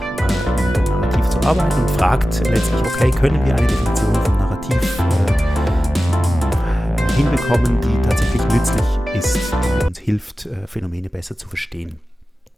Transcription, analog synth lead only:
0.01 0.15 D5 medium
0.18 0.25 B4 medium
0.30 0.41 B4 medium
0.58 1.03 B4 loud
2.45 2.62 C5 medium
2.84 3.06 C5 loud
3.58 3.76 D5 medium
4.71 4.78 C5 medium
4.82 4.93 C5 medium
5.28 5.35 D5 medium
5.39 5.50 D5 medium
6.98 7.15 C5 medium
7.37 7.58 C5 loud
8.11 8.28 D5 loud
9.06 9.20 D5 medium
9.24 9.31 B4 medium
9.35 9.46 B4 medium
9.63 9.88 B4 loud

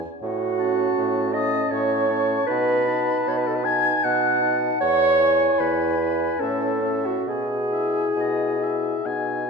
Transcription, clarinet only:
0.22 1.35 F#4 medium
1.33 1.72 D#5 medium
1.71 2.46 C#5 medium
2.47 3.29 B4 medium
3.28 3.39 C#5 medium
3.37 3.49 B4 medium
3.47 3.57 A4 medium
3.56 3.66 B4 medium
3.65 4.05 G#5 medium
4.04 4.80 F#5 medium
4.80 5.61 C#5 loud
5.60 6.41 B4 medium
6.40 7.07 A4 medium
7.06 7.30 F#4 medium
7.28 9.49 G#4 medium

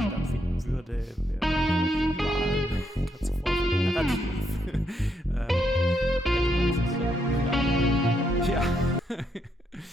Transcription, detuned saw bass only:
0.16 0.25 F1 loud
0.29 0.38 F1 loud
0.41 0.59 F1 medium
0.67 0.76 F1 loud
0.92 1.01 F1 medium
1.18 1.36 F1 medium
1.43 1.52 F1 medium
1.56 1.65 F1 loud
1.68 1.87 F2 medium
1.94 2.12 F1 medium
2.19 2.28 F#1 loud
2.32 2.41 F#1 loud
2.45 2.63 F#1 medium
2.70 2.79 F#1 loud
2.96 3.05 F#1 medium
3.21 3.39 F#1 medium
3.46 3.55 F#1 loud
3.59 3.68 F#1 loud
3.72 3.90 F#2 loud
3.97 4.15 F#1 medium
4.23 4.32 G#1 loud
4.35 4.44 G#1 loud
4.48 4.66 G#1 medium
4.73 4.82 G#1 loud
4.99 5.08 G#1 medium
5.24 5.42 F1 loud
5.50 5.59 F2 loud
5.62 5.71 F1 medium
5.75 5.93 F2 loud
6.01 6.19 F1 loud
6.26 6.35 A#1 loud
6.39 6.48 A#1 loud
6.51 6.69 A#1 medium
6.77 6.86 A#1 loud
7.02 7.11 A#1 medium
7.28 7.46 A#1 medium
7.53 7.62 A#1 loud
7.66 7.75 A#1 loud
7.79 7.97 A#1 loud
8.04 8.13 A#2 medium
8.29 8.38 F1 loud
8.42 8.51 F1 loud
8.55 8.73 F1 medium
8.80 8.89 F1 loud

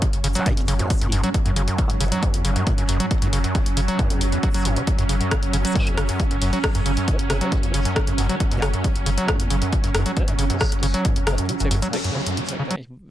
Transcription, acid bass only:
0.02 0.06 E3 medium
0.24 0.28 C#3 loud
0.35 0.48 F#3 loud
0.46 0.59 F#2 medium
0.57 0.66 E2 medium
0.68 0.74 C#3 medium
0.79 0.92 F#2 medium
0.90 0.94 E3 medium
1.01 1.07 F#2 medium
1.12 1.22 F#2 loud
1.24 1.29 F#3 loud
1.46 1.52 F#2 loud
1.56 1.63 C#3 medium
1.68 1.80 F#2 medium
1.78 1.82 E3 medium
2.00 2.04 C#3 loud
2.12 2.24 F#3 loud
2.23 2.35 F#2 medium
2.34 2.43 E2 medium
2.45 2.51 C#3 medium
2.56 2.68 F#2 medium
2.67 2.70 E3 medium
2.78 2.84 F#2 medium
2.89 2.98 F#2 loud
3.00 3.06 F#3 loud
3.22 3.28 F#2 loud
3.33 3.39 C#3 medium
3.44 3.56 F#2 medium
3.55 3.59 E3 medium
3.77 3.81 C#3 loud
3.88 4.01 F#3 loud
3.99 4.12 F#2 medium
4.10 4.23 E2 medium
4.21 4.27 F#1 medium
4.32 4.38 E2 medium
4.43 4.49 F#3 medium
4.54 4.67 F#3 medium
4.65 4.78 F#2 loud
4.76 4.82 C#3 medium
4.98 5.04 F#2 loud
5.09 5.15 C#3 medium
5.20 5.33 F#2 medium
5.31 5.35 E3 medium
5.53 5.57 C#3 loud
5.65 5.77 F#3 loud
5.76 5.88 F#2 medium
5.87 5.96 E2 medium
5.97 6.04 C#3 medium
6.09 6.21 F#2 medium
6.20 6.23 E3 medium
6.31 6.37 F#2 medium
6.42 6.51 F#2 loud
6.53 6.59 F#3 loud
6.75 6.81 F#2 loud
6.86 6.92 C#3 medium
6.97 7.09 F#2 medium
7.08 7.12 E3 medium
7.30 7.34 C#3 loud
7.41 7.53 F#3 loud
7.52 7.65 F#2 medium
7.63 7.72 E2 medium
7.74 7.80 C#3 medium
7.85 7.98 F#2 medium
7.96 8.00 E3 medium
8.07 8.13 F#2 medium
8.18 8.27 F#2 loud
8.29 8.35 F#3 loud
8.52 8.57 F#2 loud
8.62 8.68 C#3 medium
8.74 8.86 F#2 medium
8.84 8.88 E3 medium
9.06 9.10 C#3 loud
9.18 9.30 F#3 loud
9.28 9.41 F#2 medium
9.40 9.49 E2 medium
9.50 9.57 C#3 medium
9.62 9.74 F#2 medium
9.73 9.76 E3 medium
9.84 9.90 F#2 medium
9.95 10.04 F#2 loud
10.06 10.12 F#3 loud
10.28 10.34 F#2 loud
10.39 10.45 C#3 medium
10.50 10.62 F#2 medium
10.61 10.65 E3 medium
10.83 10.87 C#3 loud
10.94 11.06 F#3 loud
11.05 11.18 F#2 medium
11.16 11.25 E2 medium
11.27 11.33 C#3 medium
11.38 11.50 F#2 medium
11.49 11.53 E3 medium
11.60 11.66 F#2 medium
11.71 11.80 F#2 loud
11.82 11.88 F#3 loud
12.04 12.10 F#2 loud
12.15 12.21 C#3 medium
12.26 12.39 F#2 medium
12.37 12.41 E3 medium
12.59 12.63 C#3 loud
12.71 12.76 F#3 loud

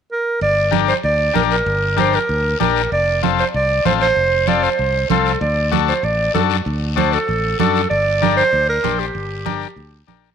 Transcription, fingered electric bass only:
0.41 0.91 G1 medium
1.04 1.29 D2 medium
1.35 1.60 A#1 medium
1.66 2.16 G1 loud
2.29 2.54 D2 medium
2.61 2.86 A#1 medium
2.92 3.42 F1 medium
3.54 3.79 C2 medium
3.85 4.10 A1 medium
4.16 4.66 F1 loud
4.79 5.04 C2 medium
5.10 5.35 C2 medium
5.41 5.91 D2 loud
6.03 6.28 A1 medium
6.35 6.60 F#2 loud
6.66 7.16 D2 loud
7.29 7.53 A1 medium
7.60 7.85 F#2 medium
7.91 8.41 G1 loud
8.53 8.78 D2 medium
8.84 9.09 A#1 medium
9.15 9.65 G1 medium
9.76 10.02 D2 medium
10.08 10.33 A#1 medium

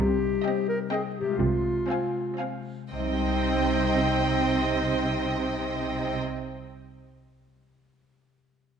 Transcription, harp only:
0.00 1.20 C3 soft
0.00 1.35 G3 soft
0.00 1.37 D#4 soft
0.00 1.33 C5 soft
1.21 2.85 C3 soft
1.26 2.88 G#3 soft
1.30 2.90 F4 soft
1.35 3.19 C5 soft
2.92 6.82 C3 soft
2.99 6.56 G3 soft
3.06 6.33 C4 soft
3.13 6.40 G4 soft
3.20 6.47 C5 soft
3.27 6.54 G5 soft

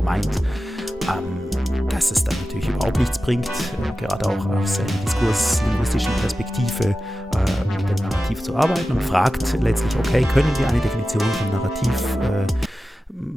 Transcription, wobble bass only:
0.00 0.20 A1 medium
0.22 0.52 G1 medium
1.52 1.96 C2 medium
2.63 2.93 G1 medium
2.95 3.10 G1 medium
3.78 3.90 D2 loud
4.24 4.40 G2 loud
4.43 5.36 G2 medium
5.39 5.68 D2 medium
5.71 6.33 B1 medium
7.33 7.62 B1 medium
7.65 8.09 G2 medium
8.11 8.27 A1 medium
8.94 9.05 G1 loud
9.40 9.56 A1 medium
9.58 10.52 A1 loud
10.55 10.85 G1 medium
11.84 12.28 C2 medium

